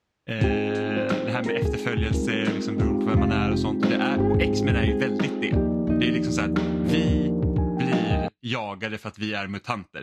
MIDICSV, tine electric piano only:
0, 0, Header, 1, 2, 480
1, 0, Start_track
1, 0, Tempo, 681818
1, 292, Time_signature, 4, 2, 24, 8
1, 5832, End_track
2, 0, Start_track
2, 0, Title_t, "Tine electric piano"
2, 0, Program_c, 0, 4
2, 273, Note_on_c, 0, 56, 59
2, 283, Note_on_c, 0, 60, 64
2, 289, Note_on_c, 0, 63, 58
2, 298, Note_on_c, 0, 65, 54
2, 309, Note_on_c, 0, 79, 68
2, 430, Control_c, 0, 64, 127
2, 1159, Note_off_c, 0, 56, 0
2, 1164, Note_off_c, 0, 60, 0
2, 1167, Note_off_c, 0, 63, 0
2, 1172, Note_off_c, 0, 65, 0
2, 1177, Note_off_c, 0, 79, 0
2, 1476, Note_on_c, 0, 55, 47
2, 1483, Note_on_c, 0, 60, 59
2, 1492, Note_on_c, 0, 63, 54
2, 1501, Note_on_c, 0, 65, 54
2, 1508, Note_on_c, 0, 70, 67
2, 1520, Note_on_c, 0, 56, 64
2, 1535, Note_off_c, 0, 55, 0
2, 1940, Note_off_c, 0, 56, 0
2, 1948, Note_off_c, 0, 60, 0
2, 1949, Note_on_c, 0, 56, 85
2, 1956, Note_on_c, 0, 60, 77
2, 1959, Note_off_c, 0, 63, 0
2, 1964, Note_off_c, 0, 65, 0
2, 1967, Note_on_c, 0, 63, 77
2, 1972, Note_on_c, 0, 65, 90
2, 1980, Note_off_c, 0, 70, 0
2, 1982, Control_c, 0, 64, 0
2, 1982, Note_on_c, 0, 67, 103
2, 2073, Control_c, 0, 64, 127
2, 2180, Note_off_c, 0, 56, 0
2, 2183, Note_off_c, 0, 60, 0
2, 2189, Note_off_c, 0, 63, 0
2, 2191, Note_off_c, 0, 65, 0
2, 2195, Note_on_c, 0, 56, 66
2, 2196, Note_off_c, 0, 67, 0
2, 2202, Note_on_c, 0, 60, 57
2, 2210, Note_on_c, 0, 63, 55
2, 2219, Control_c, 0, 64, 0
2, 2220, Note_on_c, 0, 65, 64
2, 2227, Note_on_c, 0, 67, 63
2, 2328, Control_c, 0, 64, 127
2, 2642, Note_off_c, 0, 56, 0
2, 2645, Note_off_c, 0, 60, 0
2, 2649, Note_off_c, 0, 63, 0
2, 2654, Note_off_c, 0, 65, 0
2, 2658, Note_off_c, 0, 67, 0
2, 2674, Note_on_c, 0, 56, 66
2, 2683, Note_on_c, 0, 60, 68
2, 2692, Note_on_c, 0, 63, 62
2, 2701, Note_on_c, 0, 65, 66
2, 2709, Note_on_c, 0, 72, 83
2, 2902, Note_off_c, 0, 56, 0
2, 2907, Note_off_c, 0, 60, 0
2, 2911, Note_off_c, 0, 63, 0
2, 2912, Note_on_c, 0, 56, 73
2, 2916, Note_off_c, 0, 65, 0
2, 2920, Note_off_c, 0, 72, 0
2, 2923, Note_on_c, 0, 60, 61
2, 2930, Note_on_c, 0, 63, 58
2, 2939, Note_on_c, 0, 65, 61
2, 2946, Note_on_c, 0, 79, 72
2, 3799, Note_off_c, 0, 56, 0
2, 3804, Note_off_c, 0, 60, 0
2, 3808, Note_off_c, 0, 63, 0
2, 3812, Note_off_c, 0, 65, 0
2, 3816, Note_off_c, 0, 79, 0
2, 3877, Note_on_c, 0, 53, 74
2, 3888, Note_on_c, 0, 58, 79
2, 3894, Note_on_c, 0, 74, 65
2, 3901, Control_c, 0, 64, 0
2, 3903, Note_on_c, 0, 63, 74
2, 3913, Note_on_c, 0, 67, 82
2, 4038, Control_c, 0, 64, 127
2, 4542, Note_off_c, 0, 53, 0
2, 4548, Note_off_c, 0, 58, 0
2, 4551, Note_off_c, 0, 74, 0
2, 4555, Note_off_c, 0, 63, 0
2, 4560, Note_off_c, 0, 67, 0
2, 4597, Note_on_c, 0, 53, 66
2, 4602, Note_on_c, 0, 58, 69
2, 4613, Note_on_c, 0, 62, 60
2, 4617, Note_on_c, 0, 63, 67
2, 4628, Note_on_c, 0, 67, 80
2, 4824, Note_off_c, 0, 53, 0
2, 4826, Note_off_c, 0, 58, 0
2, 4831, Note_on_c, 0, 53, 74
2, 4832, Note_off_c, 0, 62, 0
2, 4834, Note_off_c, 0, 63, 0
2, 4839, Note_off_c, 0, 67, 0
2, 4840, Note_on_c, 0, 58, 62
2, 4848, Note_on_c, 0, 62, 81
2, 4857, Note_on_c, 0, 63, 62
2, 4863, Note_on_c, 0, 70, 82
2, 5337, Note_on_c, 0, 80, 67
2, 5458, Note_off_c, 0, 80, 0
2, 5469, Note_on_c, 0, 79, 67
2, 5567, Note_off_c, 0, 79, 0
2, 5572, Note_on_c, 0, 77, 64
2, 5573, Note_on_c, 0, 75, 59
2, 5577, Note_off_c, 0, 70, 0
2, 5578, Note_on_c, 0, 67, 47
2, 5696, Note_off_c, 0, 75, 0
2, 5696, Note_off_c, 0, 77, 0
2, 5701, Note_off_c, 0, 67, 0
2, 5704, Note_on_c, 0, 75, 73
2, 5705, Note_on_c, 0, 79, 71
2, 5707, Note_on_c, 0, 70, 54
2, 5718, Note_off_c, 0, 53, 0
2, 5723, Note_off_c, 0, 58, 0
2, 5726, Note_off_c, 0, 62, 0
2, 5731, Note_off_c, 0, 63, 0
2, 5807, Note_off_c, 0, 79, 0
2, 5808, Note_off_c, 0, 70, 0
2, 5832, Note_off_c, 0, 75, 0
2, 5832, End_track
0, 0, End_of_file